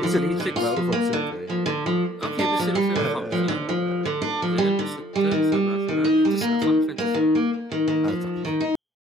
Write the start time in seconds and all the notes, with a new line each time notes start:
0.03 F3
0.40 D3
0.56 F4
0.76 F3
0.92 A#3
1.13 D3
1.50 F3
1.66 D3
1.86 F3
2.23 D3
2.39 D4
2.59 F3
2.75 G3
2.96 D3
3.32 F3
3.48 D3
3.69 F3
4.05 D3
4.22 D4
4.42 F3
4.58 G3
4.79 D3
5.16 G3
5.31 D#3
5.52 G3
5.88 D#3
6.04 D#4
6.25 G3
6.41 A#3
6.62 D#3
6.98 A#3
7.14 D#3
7.35 A#3
7.71 D#3
7.87 D#3
8.08 F3
8.45 D#3
8.60 D#4